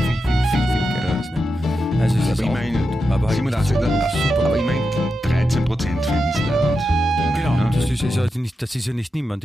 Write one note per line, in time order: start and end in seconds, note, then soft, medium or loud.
0.00 0.14 E1 medium
0.00 0.14 E5 medium
0.24 0.47 B1 medium
0.24 0.43 B2 soft
0.24 0.44 F#3 medium
0.24 0.44 A3 medium
0.24 0.44 D#4 medium
0.24 0.44 F#4 medium
0.24 0.45 F#5 medium
0.44 0.56 G#5 medium
0.52 0.76 B1 medium
0.52 0.62 B2 medium
0.52 0.63 F#3 medium
0.52 0.63 A3 medium
0.52 0.63 D#4 medium
0.52 0.63 F#4 loud
0.52 1.25 F#5 medium
0.68 0.80 A3 soft
0.68 0.80 D#4 medium
0.68 0.80 F#4 soft
0.80 1.04 C#2 medium
0.80 0.99 B2 medium
0.80 0.99 F#3 medium
0.80 0.99 A3 medium
0.80 0.99 D#4 medium
0.80 0.99 F#4 medium
1.07 1.31 D#2 medium
1.07 1.18 B2 medium
1.07 1.18 F#3 medium
1.07 1.18 A3 medium
1.07 1.18 D#4 medium
1.07 1.18 F#4 medium
1.36 1.80 E2 medium
1.36 1.54 E3 medium
1.36 1.54 A3 medium
1.36 1.54 D4 medium
1.36 1.55 E4 medium
1.36 1.55 A4 medium
1.62 1.73 E3 medium
1.62 1.73 A3 medium
1.62 1.74 D4 medium
1.62 1.74 E4 medium
1.62 1.74 A4 loud
1.78 1.91 D4 soft
1.78 1.91 E4 soft
1.78 1.90 A4 medium
1.91 2.36 B1 medium
1.91 2.09 E3 medium
1.91 2.09 A3 medium
1.91 2.10 D4 medium
1.91 2.10 E4 medium
1.91 2.10 A4 medium
2.17 2.28 E3 medium
2.17 2.29 A3 medium
2.17 2.29 D4 medium
2.17 2.29 E4 medium
2.17 2.29 A4 medium
2.44 2.69 A1 medium
2.44 2.64 E3 soft
2.44 2.64 G3 medium
2.44 2.64 C4 medium
2.44 2.64 E4 soft
2.44 2.65 A4 medium
2.73 2.97 C2 medium
2.73 2.84 E3 medium
2.73 2.84 G3 medium
2.73 2.84 C4 medium
2.73 2.85 E4 medium
2.73 2.85 A4 medium
2.88 3.00 C4 soft
2.88 3.00 E4 soft
2.88 3.00 A4 medium
3.00 3.25 B1 medium
3.00 3.19 E3 medium
3.00 3.19 G3 medium
3.00 3.20 C4 medium
3.00 3.20 E4 medium
3.00 3.20 A4 medium
3.28 3.53 A1 medium
3.28 3.39 E3 medium
3.28 3.39 G3 medium
3.28 3.40 C4 medium
3.28 3.40 E4 medium
3.28 3.40 A4 medium
3.56 4.01 G1 medium
3.56 3.75 D3 medium
3.56 3.75 F3 medium
3.56 3.76 B3 medium
3.56 3.76 D4 medium
3.56 3.76 G4 medium
3.74 3.79 D5 medium
3.85 3.95 D3 medium
3.85 3.95 F3 medium
3.85 3.95 B3 medium
3.85 3.95 D4 loud
3.85 3.96 G4 medium
3.85 4.12 F5 medium
4.13 4.57 D2 medium
4.13 4.31 D3 medium
4.13 4.31 F3 medium
4.13 4.31 B3 medium
4.13 4.31 D4 medium
4.13 4.32 G4 medium
4.13 4.32 E5 medium
4.30 4.60 D5 medium
4.39 4.50 D3 medium
4.39 4.50 F3 medium
4.39 4.51 B3 medium
4.39 4.51 D4 medium
4.39 4.51 G4 medium
4.59 5.40 C5 medium
4.68 5.12 A1 medium
4.68 4.86 E3 soft
4.68 4.87 G3 medium
4.68 4.87 C4 medium
4.68 4.87 E4 medium
4.68 4.87 A4 medium
4.95 5.06 E3 medium
4.95 5.06 G3 medium
4.95 5.06 C4 medium
4.95 5.06 E4 loud
4.95 5.06 A4 medium
5.24 5.68 E1 medium
5.24 5.42 E3 medium
5.24 5.43 G3 medium
5.24 5.43 C4 medium
5.24 5.43 E4 medium
5.24 5.43 A4 medium
5.51 5.61 E3 medium
5.51 5.62 G3 medium
5.51 5.62 C4 medium
5.51 5.62 E4 medium
5.51 5.62 A4 medium
5.79 6.23 D2 medium
5.79 5.97 D3 medium
5.79 5.97 F3 medium
5.79 5.97 C4 medium
5.79 5.97 D4 medium
5.79 5.98 A4 medium
5.96 6.09 D5 medium
6.07 6.17 D3 medium
6.07 6.17 F3 medium
6.07 6.17 C4 medium
6.07 6.17 D4 medium
6.07 6.18 A4 loud
6.07 6.37 F5 medium
6.34 6.78 A1 medium
6.34 6.53 D3 medium
6.34 6.53 F3 medium
6.34 6.53 C4 medium
6.34 6.53 D4 medium
6.34 6.53 A4 medium
6.34 6.50 E5 medium
6.52 6.76 D5 medium
6.62 6.72 D3 medium
6.62 6.72 F3 medium
6.62 6.72 C4 medium
6.62 6.73 D4 loud
6.62 6.73 A4 medium
6.78 7.57 G#5 medium
6.89 7.33 E2 medium
6.89 7.08 E3 medium
6.89 7.08 B3 medium
6.89 7.08 D4 medium
6.89 7.09 G#4 medium
7.17 7.27 E3 medium
7.17 7.27 B3 medium
7.17 7.28 D4 medium
7.17 7.28 G#4 loud
7.44 7.88 B1 medium
7.44 7.63 E3 medium
7.44 7.63 B3 medium
7.44 7.63 D4 medium
7.44 7.64 G#4 medium
7.73 7.83 E3 medium
7.73 7.83 B3 medium
7.73 7.83 D4 medium
7.73 7.83 G#4 medium
8.00 8.28 G2 medium
8.00 8.19 D3 medium
8.00 8.19 F3 medium
8.00 8.19 B3 medium
8.00 8.19 D4 medium
8.00 8.19 G4 medium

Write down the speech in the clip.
viel, viel, viel, viel, viel geiler Ja. ist. Ne? Also es aber ist auch immerhin gut, aber halt 87, nicht so na, super aber gut. immerhin 13 Prozent finden es leibend. Immerhin, Genau, ne? das Wenn- ist, ist ja nicht, das ist ja nicht niemand.